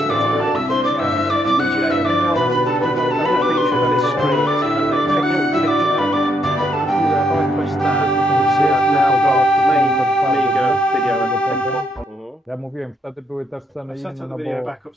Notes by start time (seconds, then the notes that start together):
Already playing: D1 D4 F#4 A4 E5 E6
0.09 A1 D5 D6
0.24 D4 F#4 A4
0.39 D4 F#4 A4 A5
0.54 C2 E5 E6
0.69 D4 E4 C5 C6
0.84 D4 E4 C5 D5 D6
0.99 G1 E5 E6
1.14 D4 E4 C5
1.30 D4 E4 C5 D5 D6
1.45 C2 D5 D6
1.59 D4 E4 C5 F#5 F#6
1.74 D4 E4 C5
1.90 G1 E5 E6
2.05 D4 E4 C5 D5 D6
2.19 D4 E4 C5
2.29 C5
2.35 B1 B2 B4 B5
2.50 D4 G4 B4 B5
2.65 D4 G4 A4 B4 A5
2.81 B2 B4 B5
2.95 D4 G4 B4 B5
3.11 D4 G4 A4 B4 A5
3.26 B1 B2 B4 B5
3.41 D4 G4 B4 D6
3.57 D4 G4 B4 C6
3.72 B2 B4 B5
3.86 D4 G4 B4
4.02 D4 G4 B4 D5 D6
4.16 D2 D3 C5 C6
4.31 D4 G4 A4 B4 B5
4.46 D4 G4 A4 D5 D6
4.61 A2 E5 E6
4.77 D4 G4 A4
4.92 D4 G4 A4 D5 D6
5.07 D2 D3 D5 D6
5.22 D4 E4 F#4 F#5 F#6
5.37 D4 E4 F#4
5.52 A2 E5 E6
5.67 D4 E4 F#4 D5 D6
5.82 D4 E4 F#4
5.98 G1 G2 B4 B5
6.13 B3 D4 G4 D5 D6
6.28 B3 D4 G4
6.43 D2 D5 D6
6.57 B3 D4 G4 B4 B5
6.73 B3 D4 G4 A4 A5
6.88 G1 G2 G4 G5
7.03 B3 D4 G4
7.18 B3 D4 G4
7.34 D2
7.48 B3 D4 G4
7.62 G2 B3 D4 G4
7.69 D3
7.76 B3 G4 G5
7.83 D4
7.90 G4
7.96 D5